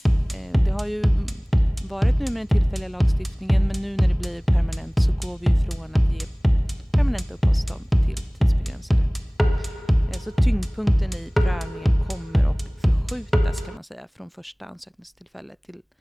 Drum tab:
HH |--x---x---x---x-|--x---x---x---x-|--x---x---x---x-|--x---x---x--xx-|
SD |----------------|----------------|----------------|----------------|
BD |o---o---o---o---|o---o---o---o---|o---o---o---o---|o---o---o---o---|

HH |--x---x---x---x-|--x---x---x---x-|--x---x---x---x-|
SD |------------r---|------------r---|------------r---|
BD |o---o---o---o---|o---o---o---o---|o---o---o---o---|